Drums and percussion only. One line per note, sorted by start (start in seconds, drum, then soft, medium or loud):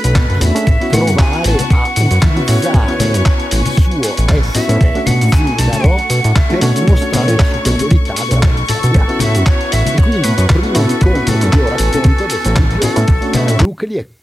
0.04 closed hi-hat medium
0.04 shaker soft
0.15 kick loud
0.15 clap loud
0.15 closed hi-hat medium
0.15 high conga medium
0.15 shaker soft
0.30 closed hi-hat soft
0.41 open hi-hat loud
0.41 low conga medium
0.41 shaker medium
0.56 closed hi-hat medium
0.56 shaker soft
0.67 kick loud
0.67 closed hi-hat medium
0.67 shaker soft
0.81 closed hi-hat soft
0.92 open hi-hat loud
0.92 high conga medium
0.92 low conga medium
0.92 shaker medium
1.07 closed hi-hat medium
1.07 shaker soft
1.19 kick loud
1.19 clap loud
1.19 closed hi-hat medium
1.19 shaker soft
1.33 closed hi-hat soft
1.44 open hi-hat loud
1.44 shaker medium
1.59 closed hi-hat medium
1.59 high conga medium
1.59 shaker soft
1.70 kick loud
1.70 closed hi-hat medium
1.70 shaker soft
1.85 closed hi-hat soft
1.96 open hi-hat loud
1.96 shaker medium
2.11 closed hi-hat medium
2.11 shaker soft
2.22 kick loud
2.22 clap loud
2.22 closed hi-hat medium
2.22 high conga loud
2.22 shaker soft
2.37 closed hi-hat soft
2.48 open hi-hat loud
2.48 shaker medium
2.62 closed hi-hat medium
2.62 shaker soft
2.74 kick loud
2.74 closed hi-hat medium
2.74 shaker soft
2.88 closed hi-hat soft
2.99 open hi-hat loud
2.99 high conga loud
2.99 low conga medium
2.99 shaker medium
3.14 closed hi-hat medium
3.14 shaker soft
3.25 kick loud
3.25 clap loud
3.25 closed hi-hat medium
3.25 shaker soft
3.40 closed hi-hat soft
3.51 open hi-hat loud
3.51 shaker medium
3.66 closed hi-hat medium
3.66 high conga medium
3.66 shaker soft
3.77 kick loud
3.77 closed hi-hat medium
3.77 shaker soft
3.91 closed hi-hat soft
4.03 open hi-hat loud
4.03 shaker medium
4.17 closed hi-hat medium
4.17 shaker soft
4.29 kick loud
4.29 clap loud
4.29 closed hi-hat medium
4.29 high conga medium
4.29 shaker soft
4.43 closed hi-hat soft
4.55 open hi-hat loud
4.55 low conga medium
4.55 shaker medium
4.69 closed hi-hat medium
4.69 shaker soft
4.81 kick loud
4.81 closed hi-hat medium
4.81 shaker soft
4.95 closed hi-hat soft
5.06 open hi-hat loud
5.06 high conga loud
5.06 low conga medium
5.06 shaker medium
5.21 closed hi-hat medium
5.21 shaker soft
5.32 kick loud
5.32 clap loud
5.32 closed hi-hat medium
5.32 shaker soft
5.47 closed hi-hat soft
5.58 open hi-hat loud
5.58 shaker medium
5.73 closed hi-hat soft
5.73 high conga medium
5.73 shaker soft
5.84 kick loud
5.84 closed hi-hat soft
5.84 shaker soft
5.99 closed hi-hat soft
6.10 open hi-hat loud
6.10 shaker medium
6.24 closed hi-hat medium
6.24 shaker soft
6.36 kick loud
6.36 clap loud
6.36 closed hi-hat medium
6.36 high conga medium
6.36 shaker soft
6.50 closed hi-hat soft
6.61 open hi-hat loud
6.61 shaker medium
6.76 closed hi-hat soft
6.76 shaker soft
6.88 kick loud
6.88 closed hi-hat medium
6.88 shaker soft
7.02 closed hi-hat soft
7.13 open hi-hat loud
7.13 high conga loud
7.13 low conga medium
7.13 shaker medium
7.28 closed hi-hat soft
7.28 shaker soft
7.39 kick loud
7.39 clap loud
7.39 closed hi-hat medium
7.39 shaker soft
7.54 closed hi-hat soft
7.65 open hi-hat loud
7.65 shaker medium
7.79 closed hi-hat soft
7.79 high conga medium
7.79 shaker soft
7.91 kick loud
7.91 closed hi-hat medium
7.91 shaker soft
8.05 closed hi-hat soft
8.16 open hi-hat loud
8.16 shaker medium
8.31 closed hi-hat medium
8.31 shaker soft
8.42 kick loud
8.42 clap loud
8.42 closed hi-hat medium
8.42 high conga medium
8.42 shaker soft
8.57 closed hi-hat soft
8.69 open hi-hat loud
8.69 low conga medium
8.69 shaker medium
8.83 closed hi-hat soft
8.83 shaker soft
8.94 kick loud
8.94 closed hi-hat medium
8.94 shaker soft
9.09 closed hi-hat soft
9.19 open hi-hat loud
9.19 high conga loud
9.19 low conga medium
9.19 shaker medium
9.35 closed hi-hat soft
9.35 shaker soft
9.46 kick loud
9.46 clap loud
9.46 closed hi-hat soft
9.46 shaker soft
9.61 closed hi-hat soft
9.72 open hi-hat loud
9.72 shaker medium
9.86 closed hi-hat medium
9.86 high conga medium
9.86 shaker soft
9.98 kick loud
9.98 closed hi-hat soft
9.98 shaker soft
10.12 closed hi-hat soft
10.24 open hi-hat loud
10.24 shaker medium
10.38 closed hi-hat medium
10.38 shaker soft
10.49 kick loud
10.49 clap loud
10.49 closed hi-hat medium
10.49 high conga medium
10.49 shaker soft
10.63 closed hi-hat soft
10.75 open hi-hat loud
10.75 shaker medium
10.89 closed hi-hat soft
10.89 shaker soft
11.01 kick loud
11.01 closed hi-hat medium
11.01 shaker soft
11.15 closed hi-hat soft
11.27 open hi-hat loud
11.27 high conga medium
11.27 low conga medium
11.27 shaker medium
11.41 closed hi-hat medium
11.41 shaker soft
11.53 kick loud
11.53 clap loud
11.53 closed hi-hat medium
11.53 shaker soft
11.67 closed hi-hat soft
11.78 open hi-hat loud
11.78 shaker medium
11.93 closed hi-hat medium
11.93 high conga medium
11.93 shaker soft
12.04 kick loud
12.04 closed hi-hat medium
12.04 shaker soft
12.18 closed hi-hat soft
12.30 open hi-hat loud
12.30 shaker medium
12.45 closed hi-hat medium
12.45 shaker soft
12.56 kick loud
12.56 clap loud
12.56 closed hi-hat medium
12.56 high conga loud
12.56 shaker soft
12.71 closed hi-hat soft
12.82 open hi-hat loud
12.82 low conga medium
12.82 shaker medium
12.96 closed hi-hat medium
12.96 shaker soft
13.08 kick loud
13.08 closed hi-hat medium
13.08 shaker soft
13.22 closed hi-hat soft
13.33 open hi-hat loud
13.33 high conga medium
13.33 low conga medium
13.33 shaker medium
13.48 closed hi-hat medium
13.48 shaker soft
13.59 kick loud
13.59 clap loud
13.59 closed hi-hat medium
13.59 shaker soft